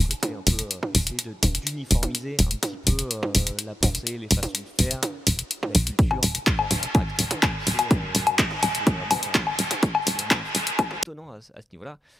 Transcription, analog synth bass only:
0.00 E1
0.47 E1
0.95 E1
1.43 E1
1.91 E1
2.39 E1
2.87 E1
3.35 E1
3.83 E1
4.31 E1
4.79 E1
5.27 E1
5.75 B1
6.23 E1
6.71 E1
7.19 E1
7.67 E1
8.15 E1
8.63 E1
9.11 E1
9.59 E1
10.07 E1
10.55 E1

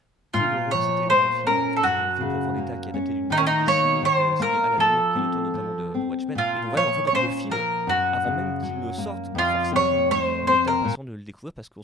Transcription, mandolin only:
0.34 F4
0.71 C#5
1.10 C5
1.47 A#4
1.76 A4
1.83 F#4
3.32 D#4
3.38 C#4
3.47 D#4
3.68 C#5
4.05 C5
4.42 A#4
4.80 A4
6.38 F4
6.77 C#5
7.07 C#5
7.15 C5
7.51 A#4
7.89 F#4
9.38 F4
9.76 C#5
10.11 C5
10.47 C5
10.67 A#4

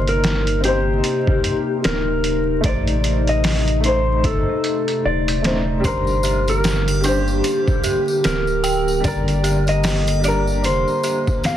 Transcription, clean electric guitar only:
0.09 A#4
0.65 G4
1.85 A#4
2.65 D5
3.29 D#5
3.86 C5
4.26 A4
5.05 D5
5.85 C5
6.50 A#4
7.05 G4
8.25 A#4
9.05 D5
9.69 D#5
10.25 D5
10.65 C5
11.46 F5

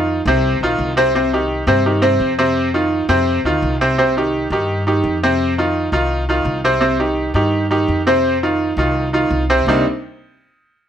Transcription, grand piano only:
Already playing: D#3 D#4 F4
0.27 C3 C4 C5
0.63 D#3 D#4 F4
0.97 C3 C4 C5
1.15 C3 C4 C5
1.33 D#3 D#4 G4
1.67 C3 C4 C5
1.86 D#3 D#4 G4
2.02 C3 C4 C5
2.39 C3 C4 C5
2.74 D#3 D#4 F4
3.09 C3 C4 C5
3.45 D#3 D#4 F4
3.81 C3 C4 C5
3.98 C3 C4 C5
4.17 D#3 D#4 G4
4.52 D#3 D#4 G4
4.87 D#3 D#4 G4
5.23 C3 C4 C5
5.58 D#3 D#4 F4
5.93 D#3 D#4 F4
6.29 D#3 D#4 F4
6.64 C3 C4 C5
6.80 C3 C4 C5
6.99 D#3 D#4 G4
7.35 D#3 D#4 G4
7.70 D#3 D#4 G4
8.07 C3 C4 C5
8.43 D#3 D#4 F4
8.78 D#3 D#4 F4
9.13 D#3 D#4 F4
9.50 C3 C4 C5
9.68 C3 G3 A#3 C4 D4 D#4

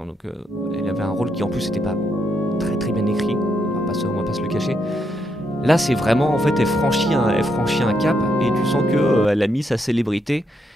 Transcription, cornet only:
0.49 C#5
1.33 C5
2.12 C#5
2.89 C5
4.51 D#5
5.39 F4
6.27 A#4
7.07 G#4
7.46 A#4
7.86 C5

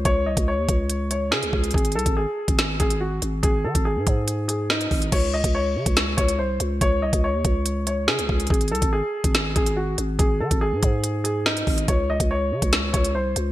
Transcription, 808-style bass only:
0.05 C#2
0.26 C2
0.37 C#2
0.58 D#2
0.69 C#2
1.32 C#3
1.43 C#2
1.53 C#2
1.74 G#1
1.95 C2
2.06 G#1
2.48 G#1
2.80 G#1
3.22 G#1
3.43 G#1
3.64 D#3
3.75 G#1
3.96 G#2
4.07 G#2
4.91 G#1
5.12 C#2
5.44 C#2
5.76 C#3
5.86 C#2
6.18 C#2
6.39 C2
6.60 C#2
6.81 C#2
7.02 C2
7.13 C#2
7.34 D#2
7.45 C#2
8.08 C#3
8.19 C#2
8.29 C#2
8.50 G#1
8.71 C2
8.82 G#1
9.24 G#1
9.56 G#1
9.98 G#1
10.19 G#1
10.40 D#3
10.51 G#1
10.72 G#2
10.83 G#2
11.67 G#1
11.88 C#2
12.20 C#2
12.52 C#3
12.62 C#2
12.94 C#2
13.15 C2
13.36 C#2

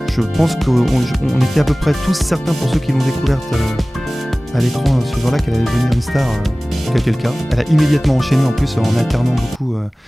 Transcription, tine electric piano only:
0.08 D3 G3 C4
0.48 D3 G3 C4 F5
2.20 D3 A3 C4 F4
2.60 D3 A3 F4 C5
4.06 D3 A3 C4 F4
4.32 D#3 A#3 D4 G4
4.73 D#3 A#3 G4 D5
6.45 D3 A3 C4 F4
6.86 D3 A3 F4 C5
8.31 D3 A3 C4 F4
8.57 D3 G3 C4 F4
8.98 D3 G3 C4 F5

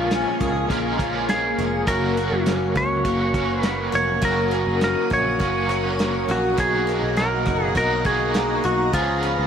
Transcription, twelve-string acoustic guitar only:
Already playing: F3 A#3 G#4
0.12 C#4
0.41 G#4
0.70 A#3
1.00 C#4
1.29 A#3
1.59 G#4
1.88 F#3 F#4
2.17 A#3
2.46 C#4
2.76 F#4
3.05 A#3
3.34 C#4
3.63 A#3
3.92 F#4
4.22 F#3 F#4
4.51 A#3
4.81 C#4
5.10 F#4
5.40 A#3
5.69 C#4
5.99 A#3
6.29 F#4
6.58 F#3 F#4
6.87 A#3
7.17 D#4
7.46 F#4
7.75 A#3
8.05 D#4
8.34 A#3
8.64 F#4
8.93 F3 G#4
9.23 B3

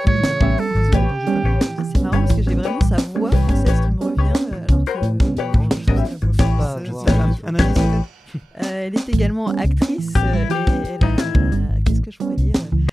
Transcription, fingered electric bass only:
0.07 A2
0.23 muted fingered electric bass stroke
0.40 A1
0.75 G#1
0.93 A1
1.44 A1
1.95 muted fingered electric bass stroke
2.12 G1
2.30 A1
2.81 A1
3.32 C2
3.49 G#1
3.67 A1
4.17 C#2
4.51 muted fingered electric bass stroke
4.69 C#2
5.02 A2
5.37 muted fingered electric bass stroke
5.54 A2
5.71 muted fingered electric bass stroke
5.87 A1
6.22 G#1
6.39 A1
7.08 A1
7.59 A1
7.76 A1
9.13 A1
9.64 C#2
10.15 A1
10.84 muted fingered electric bass stroke
11.01 A1
11.34 C#2
11.52 G1
11.69 G#1
11.87 A1
12.37 C2
12.55 muted fingered electric bass stroke
12.72 C#2

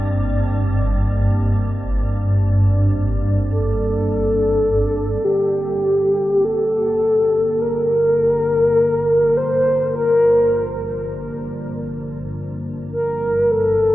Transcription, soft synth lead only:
3.50 A4
5.24 G4
6.45 A4
7.61 A#4
9.37 C5
9.95 A#4
12.93 A#4
13.51 A4

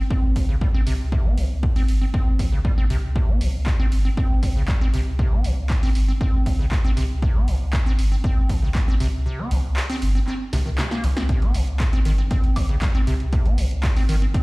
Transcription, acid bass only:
0.10 C4
0.36 D#3
0.49 C#3
0.61 G3
0.74 C4
0.87 C3
1.12 C3
1.25 C4
1.38 D#3
1.76 C4
2.01 C4
2.14 C4
2.39 D#3
2.52 C#3
2.65 G3
2.78 C4
2.90 C3
3.16 C3
3.29 C4
3.41 D#3
3.79 C4
4.05 C4
4.17 C4
4.43 D#3
4.56 C#3
4.68 G3
4.81 C4
4.94 C3
5.19 C3
5.32 C4
5.45 D#3
5.83 C4
6.08 C4
6.21 C4
6.46 D#3
6.59 C#3
6.72 G3
6.84 C4
6.97 C3
7.22 C3
7.35 C4
7.48 D#3
7.86 C4
8.12 C4
8.24 C4
8.49 D#3
8.62 C#3
8.75 G3
8.88 C4
9.00 C3
9.26 C3
9.39 C4
9.51 D#3
9.90 C4
10.15 C4
10.28 C4
10.53 C3
10.66 D#3
10.78 C3
10.91 A#3
11.04 C3
11.17 C4
11.29 C3
11.42 C4
11.55 D#3
11.93 C4
12.05 D#3
12.18 C4
12.31 C4
12.56 D#3
12.69 C#3
12.82 G3
12.95 C4
13.07 C3
13.33 C3
13.46 C4
13.58 D#3
13.96 C4
14.09 D#3
14.22 C4
14.34 C4

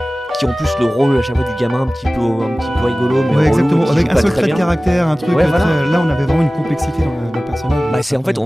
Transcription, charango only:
Already playing: B4 D#5 F#5
0.29 B4 D#5 F#5
0.47 D#5 F#5
0.64 G4 B4 D5 G5 B5
0.99 B4 D5 G5 B5
1.17 B4 D5 B5
1.35 B4 D5 G5 B5
1.70 B4 D5 G5 B5
1.87 B4 D5 B5
2.05 E4 G4 C5 E5 G5
2.40 E4 C5 E5 G5
2.59 E4 C5 G5
2.76 E4 E5 G5
3.10 E4 C5 E5 G5
3.29 E4 C5 G5
3.45 A4 D5 F#5
3.80 A4 D5 F#5
3.98 D5 F#5
4.15 A4 D5 F#5
4.51 A4 D5 F#5
4.69 D5 F#5
4.86 B4 D#5 F#5
5.22 B4 D#5 F#5
5.40 D#5 F#5
5.57 B4 D#5 F#5
5.94 B4 D#5 F#5
6.11 D#5 F#5
6.28 E4 G4 B4 E5 G5
6.64 E4 B4 E5 G5
6.81 E4 B4 G5
7.00 E4 B4 E5 G5
7.34 E4 B4 E5 G5
7.53 E4 B4 G5
7.70 A4 D5 F#5

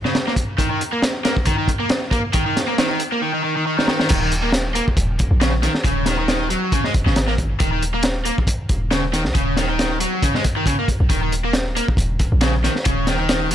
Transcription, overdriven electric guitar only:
0.06 C#3
0.27 A#3
0.59 D#3
0.71 D#3
0.93 A#3
1.25 A#3
1.47 D#3
1.58 D#3
1.80 A#3
2.13 A#3
2.34 D#3
2.46 D#3
2.68 A#3
2.78 D#3
2.90 D#3
3.12 A#3
3.22 D#3
3.34 D#3
3.44 D#3
3.56 D#3
3.66 D#3
3.78 D#3
3.89 D#3
4.01 D#3
4.10 D#3
4.22 D#3
4.44 A#3
4.75 A#3
5.41 C#3
5.63 D#3
5.85 C#3
6.07 D#3
6.19 D#3
6.51 F#3
6.73 C#3
6.85 G#3
7.06 C#3
7.28 A#3
7.60 D#3
7.72 D#3
7.95 A#3
8.26 A#3
8.92 C#3
9.13 D#3
9.35 C#3
9.57 D#3
9.69 D#3
10.01 F#3
10.23 C#3
10.35 G#3
10.56 D#3
10.67 C#3
10.79 A#3
11.11 D#3
11.23 D#3
11.45 A#3
11.76 A#3
12.42 C#3
12.64 D#3
12.86 C#3
13.08 D#3
13.20 D#3

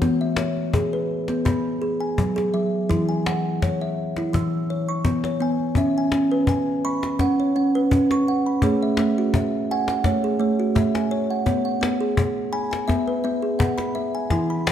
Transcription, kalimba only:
Already playing: C#5
0.02 B3
0.21 E5
0.38 C#5
0.74 G#4
0.93 B4
1.29 B3
1.45 B3 B5
1.82 G#4
2.00 G#5
2.18 F#3
2.36 G#4
2.54 F#3 E5
2.90 E3 E4
3.09 G#5
3.26 F#5
3.62 C#5
3.81 E5
4.18 E4
4.33 E3 E6
4.70 C#5
4.89 C#6
5.05 B3
5.25 C#5
5.40 B3 G#5
5.77 C#4 E5
5.98 G#5
6.12 C#4
6.31 B4
6.49 G#5
6.85 B5 C#6
7.04 B5
7.20 C#4 F#5
7.40 C#5
7.56 C#4 F#5
7.75 B4
7.91 C#4
8.11 C#6
8.28 F#5
8.46 B5
8.63 A3 G#4 C#5
8.83 E5
8.99 A3
9.18 F#4
9.35 E5
9.71 F#5 G#5
9.90 F#5
10.05 A3 C#5
10.24 G#4
10.40 A3 C#5
10.60 F#4
10.75 A3 E5
10.95 G#5
11.11 C#5
11.31 F#5
11.46 B3 C#5
11.65 F#5
11.81 B3
12.01 G#4
12.53 G#5 B5
12.71 G#5
12.88 B3 E5
13.07 B4
13.24 B3 E5
13.42 G#4
13.59 B3 F#5
13.78 B5
13.95 E5
14.15 G#5
14.31 E3 E4 G#5
14.50 B5
14.67 E3

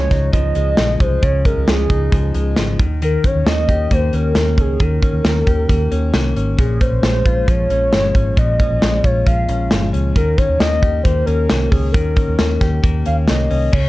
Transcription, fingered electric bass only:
0.11 C#2
0.33 C#2
0.56 C#2
0.78 A#1
1.00 C2
1.23 C#2
1.57 C#2
1.68 C#2
1.90 C#2
2.12 C#2
2.35 C#2
2.56 G#1
2.80 D#2
3.35 D#2
3.46 D#2
3.69 D#2
3.91 D#2
4.13 D#2
4.36 D#2
4.58 C#2
4.80 D#2
5.13 D#2
5.24 D#2
5.47 D#2
5.69 D#2
5.92 D#2
6.13 C2
6.36 G#1
6.58 A#1
6.91 A#1
7.03 A#1
7.26 A#1
7.48 A#1
7.70 A#1
7.92 G1
8.15 G#1
8.37 A#1
8.71 A#1
8.82 A#1
9.04 A#1
9.27 A#1
9.49 A#1
9.71 G1
9.93 C#2
10.16 D#2
10.49 D#2
10.60 D#2
10.83 D#2
11.05 D#2
11.27 D#2
11.51 C2
11.72 C#2
11.95 D#2
12.28 D#2
12.39 D#2
12.61 D#2
12.84 D#2
13.07 D#2
13.30 C2
13.52 C2
13.73 C#2

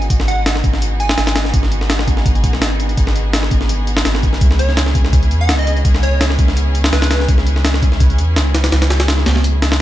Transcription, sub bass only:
0.10 G#1
0.64 G#1
1.18 G#1
1.54 G#1
2.44 B1
2.61 G#1
2.98 G#1
3.51 G#1
4.05 G#1
4.41 C#2
5.31 E2
5.49 C#2
5.85 C#2
6.39 C#2
6.92 C#2
7.29 C#2
8.18 E2
8.36 C#2
8.72 C#2
9.26 C#2

